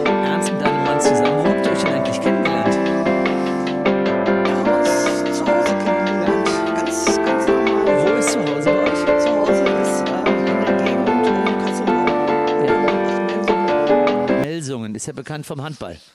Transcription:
<<
  \new Staff \with { instrumentName = "Nylon-string guitar" } { \time 4/4 \key d \minor \tempo 4 = 150 << { <bes f' a'>4 r8 <bes f' a'>4 <b d' gis'>4 <g c' e'>8~ | <g c' e'>4. <g c' e'>4 <g c' e'>4 <g c' f'>8~ | <g c' f'>4. <g c' f'>4 <g c' f'>4 <bes d' f'>8~ | <bes d' f'>4. <bes d' f'>4 <bes d' f'>4 <a e' g'>8~ |
<a e' g'>4. <a e' g'>4 <a e' g'>4 <d' a' c''>8~ | <d' a' c''>4. <d' a' c''>4 <d' a' c''>4 <g c' f'>8~ | <g c' f'>4. <g c' f'>4 <g c' f'>4 <b f' a'>8~ | <b f' a'>4. <b f' a'>4 <b f' a'>4 <bes f' a'>8~ |
<bes f' a'>4. <bes f' a'>4 <b d' gis'>4 <g c' e'>8 | } \\ { g2 d4 r4 | a,2 e2 | d2 a,2 | c2 g2 |
f2 c2 | bes2 f2 | d2 a,2 | g2 d2 |
g2 d4 r4 | } >> }
  \new Staff \with { instrumentName = "Upright bass" } { \clef bass \time 4/4 \key d \minor g,,2 d,4 fis,,8 gis,,8 | a,,2 e,2 | d,2 a,,2 | c,2 g,2 |
f,2 c,2 | bes,,2 f,2 | d,2 a,,2 | g,,2 d,2 |
g,,2 d,4 e,,4 | }
  \new DrumStaff \with { instrumentName = "Drums" } \drummode { \time 4/4 <hh bd ss>8 hh8 hh8 <hh bd ss>8 <hh bd>8 hh8 <hh ss>8 <hh bd>8 | <hh bd>8 <hh ss>8 hh8 hh8 <hh bd ss>8 hh8 hh8 <hh bd>8 | <hh bd ss>8 hh8 hh8 <hh ss>8 <hh bd>8 hh8 <hh ss>8 <hh bd>8 | <hh bd>8 <hh ss>8 hh8 hh8 <hh bd ss>8 hh8 hh8 <hh bd>8 |
<hh bd ss>8 hh8 hh8 <hh bd ss>8 <hh bd>8 hh8 <hh ss>8 <hh bd>8 | <hh bd>8 <hh ss>8 hh8 hh8 <hh bd ss>8 hh8 hh8 <hh bd>8 | <hh bd ss>8 hh8 hh8 <hh ss>8 <hh bd>8 hh8 <hh ss>8 <hh bd>8 | <hh bd>8 <hh ss>8 hh8 hh8 <hh bd ss>8 hh8 hh8 <hh bd>8 |
<hh bd ss>8 hh8 hh8 <hh bd ss>8 <hh bd>8 hh8 <hh ss>8 <hh bd>8 | }
>>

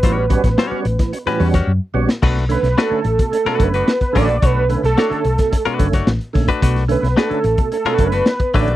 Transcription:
<<
  \new Staff \with { instrumentName = "Analog synth lead" } { \time 4/4 \key b \minor \tempo 4 = 109 b'2. r4 | r8 b'8 a'4 a'8 b'4 d''8 | b'8. a'4. r4. r16 | r8 b'8 a'4 a'8 b'4 d''8 | }
  \new Staff \with { instrumentName = "Clean electric guitar" } { \time 4/4 \key b \minor <g cis' fis' cis''>8 r8 <g cis' fis' cis''>8 r8. <g cis' fis' b'>8 <g cis' fis' cis''>16 r4 | <a d' fis' b'>8 r8 <a d' fis' b'>8 r8. <a d' fis' b'>8 <a d' fis' b'>16 r8 <a d' fis' b'>8 | <a d' fis' cis''>8 r8 <a d' fis' cis''>8 r8. <a d' fis' b'>8 <a d' fis' cis''>16 r8. <a d' fis' b'>16 | <a d' fis' b'>8 r8 <a d' fis' b'>8 r8. <a d' fis' b'>8 <a d' fis' b'>16 r8 <a d' fis' b'>8 | }
  \new Staff \with { instrumentName = "Tonewheel organ" } { \time 4/4 \key b \minor <a, e>16 r16 <g b cis' fis'>16 <cis' fis'>16 r16 <g b cis' fis'>16 r16 <a, e>16 <cis' fis'>16 <a, e>16 <g b cis' fis'>16 r8. <g b cis' fis'>16 r16 | b,16 r16 <d a cis'>16 <a cis'>16 r16 <d a cis'>16 r16 b,16 <a cis'>16 b,16 <d a cis'>16 r8. <d a cis'>16 r16 | b,16 r16 <d a cis'>16 <a cis'>16 r16 <d a cis'>16 r16 b,16 <a cis'>16 b,16 <d a cis'>16 r8. <d a cis'>16 r16 | b,16 r16 <d a cis'>16 <a cis'>16 r16 <d a cis'>16 r16 b,16 <a cis'>16 b,16 <d a cis'>16 r8. <d a cis'>16 r16 | }
  \new Staff \with { instrumentName = "Fingered electric bass" } { \clef bass \time 4/4 \key b \minor a,,8. a,,16 r8 a,,16 r8. e,8 fis,16 r16 ais,,16 r16 | b,,8. b,,16 r8 a,,16 r8. fis,,8 r8 a,,16 ais,,16 | b,,8. b,,16 r8 b,,16 r8. fis,,8 a,,16 r16 ais,,16 r16 | b,,8. b,,16 r8 a,,16 r8. fis,,8 r8 a,,16 ais,,16 | }
  \new DrumStaff \with { instrumentName = "Drums" } \drummode { \time 4/4 <hh bd>8 <hh bd>16 <hh bd sn>16 sn8 hh16 <hh bd sn>16 hh16 <hh sn>16 hho16 <hh bd sn>16 r8. sn16 | <cymc bd>16 sn16 hh16 <hh sn>16 sn8 hh16 <hh bd>16 hh16 sn16 <hh bd>16 hh16 sn16 <hh bd>16 <hho bd>16 hh16 | <hh bd>8 hh16 <hh sn>16 sn16 hh16 hh16 <hh bd sn>16 <hh bd>16 hh16 <hh bd>16 <hh bd sn>16 sn16 hh16 <hho bd sn>16 <hh bd>16 | <hh bd>16 <hh sn>16 hh16 <hh sn>16 sn16 hh16 hh16 <hh bd>16 hh16 <hh sn>16 <hh bd>16 hh16 sn16 <hh bd>16 <hho bd>16 hh16 | }
>>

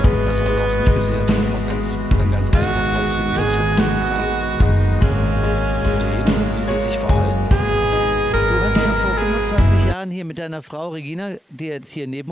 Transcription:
<<
  \new Staff \with { instrumentName = "Tenor saxophone" } { \time 6/8 \key gis \minor \tempo 4. = 48 b2 r4 | fis'4 gis'8 fis'4 dis'8 | cis'2 r4 | gis'4 ais'4 gis'8 e'8 | }
  \new Staff \with { instrumentName = "Pipe organ" } { \time 6/8 \key gis \minor fis'2.~ | fis'2.~ | fis'2. | gis'2. | }
  \new Staff \with { instrumentName = "Pipe organ" } { \clef bass \time 6/8 \key gis \minor <e b>2. | <dis b>2. | <cis ais>2. | <b, b>2. | }
  \new Staff \with { instrumentName = "Grand piano" } { \clef bass \time 6/8 \key gis \minor gis8 gis8 gis8 gis8 gis8 gis8 | gis8 gis8 gis8 gis8 gis8 gis8 | gis8 gis8 gis8 gis8 <gis cis''>8 <gis gis''>8 | gis8 dis'8 gis8 dis''8 gis8 b8 | }
  \new Staff \with { instrumentName = "Upright bass" } { \clef bass \time 6/8 \key gis \minor gis,,4 gis,,4. fis,,8 | gis,,4 gis,,4. fis,,8 | gis,,4 gis,,4. fis,,8 | gis,,4 gis,,4. fis,,8 | }
  \new DrumStaff \with { instrumentName = "Drums" } \drummode { \time 6/8 <bd cymr>8 cymr8 <bd cymr sn>8 <cymr sn>8 cymr8 <bd cymr>8 | <bd cymr>8 cymr8 <cymr sn>8 <cymr sn>8 cymr8 <bd cymr>8 | <bd cymr>8 cymr8 <cymr sn>8 <cymr sn>8 cymr8 <bd cymr>8 | <bd cymr>8 cymr8 cymr8 <cymr sn>8 cymr8 <bd cymr>8 | }
>>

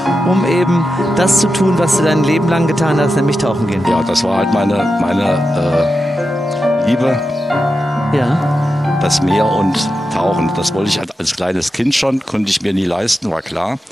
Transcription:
<<
  \new Staff \with { instrumentName = "Grand piano" } { \time 4/4 \key bes \major \tempo 4 = 66 aes''2. r4 | bes''8 g''8 f''8 ees''8 d''8 c''8 d''8 ees''8 | f''4. g''8 a''4. r8 | }
  \new Staff \with { instrumentName = "Grand piano" } { \clef bass \time 4/4 \key bes \major <f,, f,>4 <g aes f'>4 <g aes f'>4 <aes f' g'>4 | bes,8 f8 bes8 d4 f'8 bes4 | d,8 a,8 d8 f4 a8 f4 | }
>>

